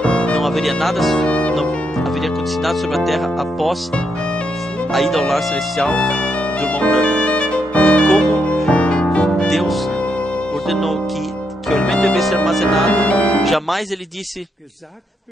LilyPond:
<<
  \new Staff \with { instrumentName = "Violin" } { \time 4/4 \key bes \minor \tempo 4 = 124 des''8 ees''8 des''8. c''16 des''8 ees''8 c''8 bes'8 | a'2. r4 | des''8 ees''8 des''8. c''16 des''8 ees''8 f''8. f''16 | a''8 d''8 ees''8 f''8 ees''8 d''8 ees''16 d''16 c''8 |
\key c \minor ees''8 d''8 c''8 c''8 bes'8 aes'8 g'8 d''8 | c''2.~ c''8 r8 | ees''8 f''8 ees''8. d''16 ees''8 f''8 g''8. g''16 | }
  \new Staff \with { instrumentName = "Cello" } { \time 4/4 \key bes \minor r1 | r1 | r1 | r1 |
\key c \minor r1 | r1 | r2 aes'4 f'4 | }
  \new Staff \with { instrumentName = "Grand piano" } { \time 4/4 \key bes \minor <bes,, bes f' f''>2 <ees, bes ges' ees''>2 | f,2 <f f' c''>2 | bes,,2 <f f' des''>2 | c,2 <a ees' c''>2 |
\key c \minor <ees, g ees' c''>2 <f, f d' d''>4 <g, f d' b'>4 | c,2 <g ees' c''>2 | c,8 g8 c''8 ees'8 c,8 aes8 d''8 d'8 | }
>>